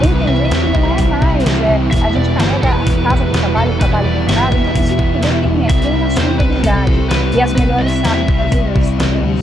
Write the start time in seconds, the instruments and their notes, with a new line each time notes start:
Already playing: lead electric guitar B4
0.02 picked electric bass C2, overdriven electric guitar C3 E3 G3 C4 E4, distorted electric guitar C3 G3 C4, kick, open hi-hat
0.26 picked electric bass C2, distorted electric guitar G3 C4, overdriven electric guitar G3 C4 E4, lead electric guitar E5
0.50 picked electric bass E2, distorted electric guitar C3 G3 C4, overdriven electric guitar E3 G3 C4 E4, snare, open hi-hat
0.73 picked electric bass C2, distorted electric guitar G3 C4, overdriven electric guitar G3 C4 E4, kick
0.98 picked electric bass C2, distorted electric guitar C3 G3 C4, kick, open hi-hat
1.21 picked electric bass C2, distorted electric guitar G3 C4, overdriven electric guitar G3 C4 E4, kick
1.44 picked electric bass C2, distorted electric guitar C3 G3 C4, overdriven electric guitar E3 G3 C4 E4, snare, open hi-hat
1.58 snare
1.69 picked electric bass C2, distorted electric guitar G3 C4
1.91 picked electric bass E1, distorted electric guitar E2 B2 E3, overdriven electric guitar E3 G3 B3 E4, lead electric guitar E5, kick, open hi-hat
2.15 picked electric bass E1, distorted electric guitar B2 E3, overdriven electric guitar G3 B3 E4, lead electric guitar D5
2.38 picked electric bass G1, distorted electric guitar E2 B2 E3, overdriven electric guitar E3 G3 B3 E4, lead electric guitar C5, snare, open hi-hat
2.62 picked electric bass E1, distorted electric guitar B2 E3, overdriven electric guitar G3 B3 E4, lead electric guitar B4, kick
2.86 picked electric bass E1, distorted electric guitar E2 B2 E3, kick, open hi-hat
3.09 picked electric bass E1, distorted electric guitar B2 E3, overdriven electric guitar G3 B3 E4, kick
3.33 picked electric bass E1, distorted electric guitar E2 B2 E3, overdriven electric guitar E3 G3 B3 E4, snare, open hi-hat
3.56 picked electric bass E1, distorted electric guitar B2 E3, lead electric guitar A4
3.80 picked electric bass E1, distorted electric guitar E2 B2 E3, overdriven electric guitar E3 G3 B3 E4, lead electric guitar B4, kick, open hi-hat
3.91 lead electric guitar D5
4.04 picked electric bass E1, distorted electric guitar B2 E3, overdriven electric guitar G3 B3 E4
4.27 picked electric bass G1, distorted electric guitar E2 B2 E3, overdriven electric guitar E3 G3 B3 E4, lead electric guitar E5, snare, open hi-hat
4.50 picked electric bass E1, distorted electric guitar B2 E3, overdriven electric guitar G3 B3 E4, kick
4.64 snare
4.75 picked electric bass E1, distorted electric guitar E2 B2 E3, kick, open hi-hat
4.98 picked electric bass E1, distorted electric guitar B2 E3, overdriven electric guitar G3 B3 E4, kick
5.21 picked electric bass E1, distorted electric guitar E2 B2 E3, overdriven electric guitar E3 G3 B3 E4, snare, open hi-hat
5.46 picked electric bass E1, distorted electric guitar B2 E3
5.68 picked electric bass C2, distorted electric guitar C3 G3 C4, overdriven electric guitar C3 G3 C4 E4, lead electric guitar E5, kick, open hi-hat
5.93 picked electric bass C2, distorted electric guitar G3 C4, overdriven electric guitar G3 C4 E4
6.16 picked electric bass E2, distorted electric guitar C3 G3 C4, overdriven electric guitar C3 G3 C4 E4, lead electric guitar C5, snare, open hi-hat
6.39 picked electric bass C2, distorted electric guitar G3 C4, overdriven electric guitar G3 C4 E4, lead electric guitar B4, kick
6.53 snare
6.63 picked electric bass C2, distorted electric guitar C3 G3 C4, lead electric guitar A4, kick, open hi-hat
6.86 picked electric bass C2, distorted electric guitar G3 C4, overdriven electric guitar G3 C4 E4, kick
7.09 picked electric bass C2, overdriven electric guitar C3 G3 C4 E4, distorted electric guitar C3 G3 C4, lead electric guitar B4, snare, open hi-hat
7.33 picked electric bass C2, distorted electric guitar G3 C4
7.56 picked electric bass C2, distorted electric guitar C3 G3 C4, overdriven electric guitar C3 G3 C4, lead electric guitar B4, kick, open hi-hat
7.60 overdriven electric guitar E4
7.78 picked electric bass C2, distorted electric guitar G3 C4, overdriven electric guitar E4, lead electric guitar E5
7.83 overdriven electric guitar G3 C4
8.04 picked electric bass E2, overdriven electric guitar C3 G3 C4 E4, distorted electric guitar C3 G3 C4, snare, open hi-hat
8.28 picked electric bass C2, distorted electric guitar G3 C4, overdriven electric guitar G3 C4 E4, kick
8.51 picked electric bass C2, distorted electric guitar C3 G3 C4, kick, open hi-hat
8.71 distorted electric guitar C4, overdriven electric guitar E4, lead electric guitar D5
8.76 picked electric bass C2, overdriven electric guitar G3 C4, distorted electric guitar G3, kick
8.98 picked electric bass C2, distorted electric guitar C3 G3 C4, overdriven electric guitar C3 G3 C4 E4, snare, open hi-hat
9.21 picked electric bass D2, distorted electric guitar G3 C4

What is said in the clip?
entender que não é mais, é, a gente carrega a casa para o trabalho, o trabalho para casa, então precisa entender quem é quem na sua integridade, e as melhores sabem fazer isso. Então, os